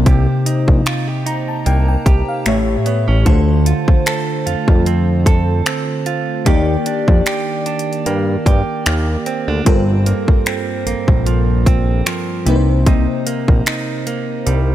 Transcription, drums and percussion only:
0.06 kick, closed hi-hat
0.46 closed hi-hat
0.68 kick
0.86 finger snap, closed hi-hat
1.26 closed hi-hat
1.66 closed hi-hat
2.06 kick, closed hi-hat
2.46 finger snap, closed hi-hat
2.86 closed hi-hat
3.26 kick, closed hi-hat
3.66 closed hi-hat
3.88 kick
4.06 finger snap, closed hi-hat
4.47 closed hi-hat
4.68 kick
4.86 closed hi-hat
5.26 kick, closed hi-hat
5.66 finger snap, closed hi-hat
6.06 closed hi-hat
6.46 kick, closed hi-hat
6.86 closed hi-hat
7.08 kick
7.26 finger snap, closed hi-hat
7.66 closed hi-hat
7.79 closed hi-hat
7.93 closed hi-hat
8.06 closed hi-hat
8.46 kick, closed hi-hat
8.86 finger snap, closed hi-hat
9.26 closed hi-hat
9.66 kick, closed hi-hat
10.06 closed hi-hat
10.28 kick
10.46 finger snap, closed hi-hat
10.87 closed hi-hat
11.08 kick
11.26 closed hi-hat
11.66 kick, closed hi-hat
12.06 finger snap, closed hi-hat
12.46 closed hi-hat
12.86 kick, closed hi-hat
13.27 closed hi-hat
13.48 kick
13.66 finger snap, closed hi-hat
14.07 closed hi-hat
14.47 closed hi-hat

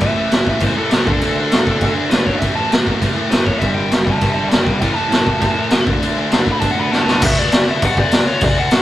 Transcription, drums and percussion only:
0.01 kick, crash
0.32 snare, crash
0.47 kick
0.60 kick, crash
0.91 snare, crash
1.07 kick
1.21 crash
1.52 snare, crash
1.67 kick
1.81 kick, crash
2.11 snare, crash
2.27 kick
2.42 kick, crash
2.72 snare, crash
2.87 kick
3.02 kick, crash
3.32 snare, crash
3.46 kick
3.62 kick, crash
3.92 snare, crash
4.07 kick
4.21 kick, crash
4.51 snare, crash
4.67 kick
4.82 kick, crash
5.12 snare, crash
5.27 kick
5.41 kick, crash
5.71 snare, crash
5.87 kick
6.03 crash
6.32 snare, crash
6.47 kick
6.61 kick, crash
6.93 snare
7.08 snare
7.22 kick, crash
7.52 snare, crash
7.82 kick, crash
7.97 kick
8.12 snare, crash
8.41 kick, crash
8.71 snare, crash

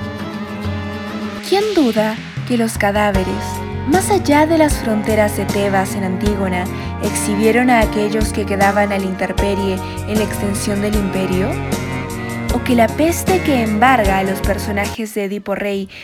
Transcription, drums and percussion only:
1.60 snare
1.98 high tom
2.17 high tom
2.37 mid tom
2.76 floor tom
2.95 floor tom
3.14 kick, crash
3.54 closed hi-hat
3.92 snare, closed hi-hat
4.13 closed hi-hat
4.32 closed hi-hat
4.70 kick, closed hi-hat
5.10 closed hi-hat
5.49 snare, closed hi-hat
5.87 closed hi-hat
6.26 kick, closed hi-hat
6.66 closed hi-hat
7.03 snare, closed hi-hat
7.43 closed hi-hat
7.81 kick, closed hi-hat
8.21 kick, closed hi-hat
8.61 snare, closed hi-hat
8.99 closed hi-hat
9.38 kick, closed hi-hat, shaker
9.59 shaker
9.77 closed hi-hat
9.97 shaker
10.15 snare, closed hi-hat, shaker
10.35 closed hi-hat, shaker
10.55 closed hi-hat
10.75 shaker
10.93 kick, closed hi-hat, shaker
11.14 shaker
11.32 closed hi-hat
11.52 shaker
11.72 snare, closed hi-hat, shaker
11.92 shaker
12.10 closed hi-hat, shaker
12.29 closed hi-hat, shaker
12.49 kick, closed hi-hat, shaker
12.70 shaker
12.88 closed hi-hat, shaker
13.09 shaker
13.26 snare, closed hi-hat, shaker
13.46 shaker
13.66 closed hi-hat, shaker
13.87 shaker
14.04 kick, closed hi-hat, shaker
14.26 shaker
14.44 kick, closed hi-hat, shaker
14.63 shaker
14.84 snare, shaker

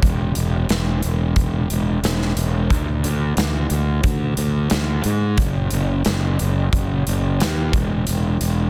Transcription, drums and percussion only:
0.02 kick, closed hi-hat
0.35 closed hi-hat
0.69 snare, closed hi-hat
1.03 closed hi-hat
1.36 kick, closed hi-hat
1.70 closed hi-hat
2.04 snare, closed hi-hat
2.22 snare
2.37 closed hi-hat
2.70 kick, closed hi-hat
3.04 closed hi-hat
3.37 snare, closed hi-hat
3.70 closed hi-hat
4.04 kick, closed hi-hat
4.37 closed hi-hat
4.70 snare, closed hi-hat
5.04 closed hi-hat
5.38 kick, closed hi-hat
5.70 closed hi-hat
6.05 snare, closed hi-hat
6.39 closed hi-hat
6.73 kick, closed hi-hat
7.07 closed hi-hat
7.40 snare, closed hi-hat
7.73 kick, closed hi-hat
8.07 closed hi-hat
8.41 closed hi-hat

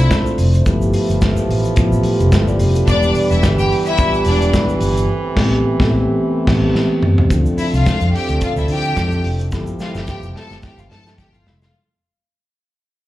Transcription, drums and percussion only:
0.11 kick, snare, closed hi-hat, shaker
0.26 shaker
0.38 open hi-hat, shaker
0.54 closed hi-hat, shaker
0.66 kick, closed hi-hat, shaker
0.82 shaker
0.93 open hi-hat, shaker
1.09 closed hi-hat, shaker
1.21 kick, snare, closed hi-hat, shaker
1.37 shaker
1.50 open hi-hat
1.64 closed hi-hat, shaker
1.76 kick, closed hi-hat, shaker
1.92 shaker
2.03 open hi-hat, shaker
2.20 closed hi-hat, shaker
2.32 kick, snare, closed hi-hat, shaker
2.48 shaker
2.59 open hi-hat, shaker
2.75 closed hi-hat, shaker
2.88 kick, closed hi-hat, shaker
3.03 shaker
3.15 open hi-hat, shaker
3.30 closed hi-hat, shaker
3.43 kick, snare, closed hi-hat, shaker
3.59 shaker
3.72 open hi-hat
3.86 closed hi-hat, shaker
3.98 kick, closed hi-hat, shaker
4.14 shaker
4.25 open hi-hat, shaker
4.42 closed hi-hat, shaker
4.53 kick, snare, closed hi-hat, shaker
4.69 shaker
4.80 open hi-hat, shaker
4.97 closed hi-hat, shaker
5.37 kick, snare, crash
5.80 kick, snare
6.47 kick, snare, crash
6.75 snare
7.03 mid tom
7.18 floor tom
7.30 kick, closed hi-hat, shaker
7.46 shaker
7.58 open hi-hat, shaker
7.73 closed hi-hat, shaker
7.86 kick, snare, closed hi-hat, shaker
8.01 shaker
8.16 open hi-hat
8.29 closed hi-hat, shaker
8.41 kick, closed hi-hat, shaker
8.56 shaker
8.68 open hi-hat
8.84 closed hi-hat, shaker
8.97 kick, snare, closed hi-hat, shaker
9.11 shaker
9.24 open hi-hat
9.39 closed hi-hat, shaker
9.51 kick, snare, shaker
9.67 shaker
9.79 snare, shaker
9.95 snare, shaker
10.07 kick, snare, shaker
10.23 shaker
10.36 snare
10.50 snare, shaker
10.62 kick, snare, shaker
10.78 shaker
10.91 snare
11.06 snare, shaker
11.18 kick, snare, shaker
11.34 shaker
11.47 snare
11.62 snare, shaker

